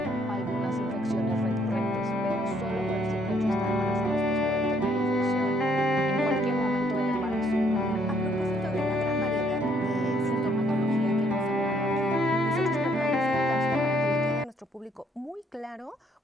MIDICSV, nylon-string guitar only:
0, 0, Header, 1, 2, 480
1, 0, Start_track
1, 0, Tempo, 817439
1, 24, Time_signature, 3, 2, 24, 8
1, 1463, Tempo, 778210
1, 4823, Tempo, 842697
1, 6743, Tempo, 796813
1, 8630, End_track
2, 0, Start_track
2, 0, Title_t, "Nylon-string guitar"
2, 0, Program_c, 0, 24
2, 0, Note_on_c, 0, 38, 60
2, 0, Note_on_c, 0, 62, 44
2, 27, Note_on_c, 0, 45, 59
2, 33, Note_on_c, 0, 64, 53
2, 70, Note_off_c, 0, 38, 0
2, 72, Note_off_c, 0, 62, 0
2, 269, Note_off_c, 0, 64, 0
2, 276, Note_on_c, 0, 64, 54
2, 401, Note_on_c, 0, 57, 46
2, 525, Note_on_c, 0, 60, 51
2, 639, Note_off_c, 0, 64, 0
2, 647, Note_on_c, 0, 64, 52
2, 756, Note_off_c, 0, 45, 0
2, 762, Note_off_c, 0, 64, 0
2, 763, Note_on_c, 0, 45, 56
2, 768, Note_on_c, 0, 64, 51
2, 877, Note_off_c, 0, 60, 0
2, 884, Note_on_c, 0, 60, 44
2, 1000, Note_off_c, 0, 64, 0
2, 1009, Note_on_c, 0, 64, 52
2, 1131, Note_off_c, 0, 57, 0
2, 1134, Note_on_c, 0, 57, 50
2, 1232, Note_off_c, 0, 60, 0
2, 1239, Note_on_c, 0, 60, 50
2, 1344, Note_off_c, 0, 64, 0
2, 1351, Note_on_c, 0, 64, 54
2, 1465, Note_off_c, 0, 64, 0
2, 1469, Note_on_c, 0, 38, 67
2, 1473, Note_on_c, 0, 66, 53
2, 1515, Note_off_c, 0, 45, 0
2, 1516, Note_off_c, 0, 60, 0
2, 1589, Note_off_c, 0, 57, 0
2, 1589, Note_on_c, 0, 57, 49
2, 1699, Note_off_c, 0, 66, 0
2, 1706, Note_on_c, 0, 66, 59
2, 1837, Note_on_c, 0, 62, 47
2, 1944, Note_off_c, 0, 57, 0
2, 1951, Note_on_c, 0, 57, 50
2, 2061, Note_off_c, 0, 66, 0
2, 2067, Note_on_c, 0, 66, 58
2, 2177, Note_off_c, 0, 38, 0
2, 2182, Note_off_c, 0, 66, 0
2, 2184, Note_on_c, 0, 38, 67
2, 2188, Note_on_c, 0, 66, 53
2, 2299, Note_off_c, 0, 57, 0
2, 2307, Note_on_c, 0, 57, 51
2, 2415, Note_off_c, 0, 66, 0
2, 2422, Note_on_c, 0, 66, 63
2, 2539, Note_off_c, 0, 62, 0
2, 2541, Note_on_c, 0, 62, 51
2, 2649, Note_off_c, 0, 57, 0
2, 2657, Note_on_c, 0, 57, 51
2, 2777, Note_off_c, 0, 66, 0
2, 2785, Note_on_c, 0, 66, 53
2, 2898, Note_off_c, 0, 66, 0
2, 2899, Note_on_c, 0, 55, 72
2, 2900, Note_on_c, 0, 67, 59
2, 2945, Note_off_c, 0, 57, 0
2, 2948, Note_off_c, 0, 38, 0
2, 3013, Note_on_c, 0, 59, 60
2, 3125, Note_off_c, 0, 67, 0
2, 3133, Note_on_c, 0, 67, 60
2, 3253, Note_off_c, 0, 62, 0
2, 3256, Note_on_c, 0, 62, 56
2, 3370, Note_off_c, 0, 59, 0
2, 3482, Note_off_c, 0, 67, 0
2, 3489, Note_on_c, 0, 67, 66
2, 3599, Note_off_c, 0, 55, 0
2, 3605, Note_off_c, 0, 67, 0
2, 3607, Note_on_c, 0, 55, 68
2, 3613, Note_on_c, 0, 67, 58
2, 3723, Note_on_c, 0, 59, 53
2, 3841, Note_off_c, 0, 67, 0
2, 3848, Note_on_c, 0, 67, 63
2, 3967, Note_off_c, 0, 62, 0
2, 3969, Note_on_c, 0, 62, 55
2, 4078, Note_off_c, 0, 59, 0
2, 4086, Note_on_c, 0, 59, 51
2, 4203, Note_off_c, 0, 67, 0
2, 4210, Note_on_c, 0, 67, 55
2, 4325, Note_off_c, 0, 67, 0
2, 4325, Note_on_c, 0, 38, 70
2, 4327, Note_on_c, 0, 66, 57
2, 4373, Note_off_c, 0, 59, 0
2, 4374, Note_off_c, 0, 55, 0
2, 4444, Note_on_c, 0, 57, 55
2, 4559, Note_off_c, 0, 66, 0
2, 4566, Note_on_c, 0, 66, 54
2, 4680, Note_off_c, 0, 62, 0
2, 4682, Note_on_c, 0, 62, 46
2, 4796, Note_off_c, 0, 57, 0
2, 4804, Note_on_c, 0, 57, 48
2, 4915, Note_off_c, 0, 66, 0
2, 4922, Note_on_c, 0, 66, 55
2, 5034, Note_off_c, 0, 38, 0
2, 5038, Note_off_c, 0, 66, 0
2, 5041, Note_on_c, 0, 38, 55
2, 5044, Note_on_c, 0, 66, 46
2, 5153, Note_off_c, 0, 57, 0
2, 5160, Note_on_c, 0, 57, 44
2, 5271, Note_off_c, 0, 66, 0
2, 5277, Note_on_c, 0, 66, 52
2, 5402, Note_off_c, 0, 62, 0
2, 5404, Note_on_c, 0, 62, 45
2, 5524, Note_off_c, 0, 57, 0
2, 5531, Note_on_c, 0, 57, 45
2, 5641, Note_off_c, 0, 66, 0
2, 5648, Note_on_c, 0, 66, 42
2, 5772, Note_on_c, 0, 48, 57
2, 5773, Note_off_c, 0, 66, 0
2, 5775, Note_off_c, 0, 62, 0
2, 5775, Note_on_c, 0, 62, 48
2, 5820, Note_off_c, 0, 38, 0
2, 5825, Note_off_c, 0, 57, 0
2, 5891, Note_on_c, 0, 55, 48
2, 6012, Note_off_c, 0, 62, 0
2, 6019, Note_on_c, 0, 62, 47
2, 6133, Note_on_c, 0, 60, 43
2, 6249, Note_off_c, 0, 55, 0
2, 6256, Note_on_c, 0, 55, 50
2, 6378, Note_off_c, 0, 62, 0
2, 6385, Note_on_c, 0, 62, 50
2, 6490, Note_off_c, 0, 48, 0
2, 6491, Note_off_c, 0, 62, 0
2, 6496, Note_on_c, 0, 48, 54
2, 6500, Note_on_c, 0, 62, 46
2, 6611, Note_off_c, 0, 55, 0
2, 6617, Note_on_c, 0, 55, 47
2, 6734, Note_off_c, 0, 62, 0
2, 6741, Note_on_c, 0, 62, 57
2, 6855, Note_off_c, 0, 60, 0
2, 6857, Note_on_c, 0, 60, 49
2, 6978, Note_off_c, 0, 55, 0
2, 6986, Note_on_c, 0, 55, 50
2, 7095, Note_off_c, 0, 62, 0
2, 7102, Note_on_c, 0, 62, 53
2, 7214, Note_off_c, 0, 48, 0
2, 7221, Note_on_c, 0, 48, 63
2, 7223, Note_off_c, 0, 62, 0
2, 7225, Note_on_c, 0, 64, 57
2, 7274, Note_off_c, 0, 55, 0
2, 7348, Note_on_c, 0, 57, 54
2, 7459, Note_off_c, 0, 64, 0
2, 7466, Note_on_c, 0, 64, 55
2, 7590, Note_off_c, 0, 60, 0
2, 7592, Note_on_c, 0, 60, 50
2, 7713, Note_off_c, 0, 57, 0
2, 7715, Note_on_c, 0, 57, 55
2, 7834, Note_off_c, 0, 64, 0
2, 7841, Note_on_c, 0, 64, 60
2, 7953, Note_off_c, 0, 48, 0
2, 7959, Note_off_c, 0, 64, 0
2, 7960, Note_on_c, 0, 48, 65
2, 7966, Note_on_c, 0, 64, 58
2, 8079, Note_off_c, 0, 57, 0
2, 8082, Note_on_c, 0, 57, 55
2, 8187, Note_off_c, 0, 64, 0
2, 8194, Note_on_c, 0, 64, 65
2, 8310, Note_off_c, 0, 60, 0
2, 8317, Note_on_c, 0, 60, 59
2, 8429, Note_off_c, 0, 57, 0
2, 8432, Note_on_c, 0, 57, 57
2, 8539, Note_off_c, 0, 64, 0
2, 8546, Note_on_c, 0, 64, 62
2, 8630, Note_off_c, 0, 48, 0
2, 8630, Note_off_c, 0, 57, 0
2, 8630, Note_off_c, 0, 60, 0
2, 8630, Note_off_c, 0, 64, 0
2, 8630, End_track
0, 0, End_of_file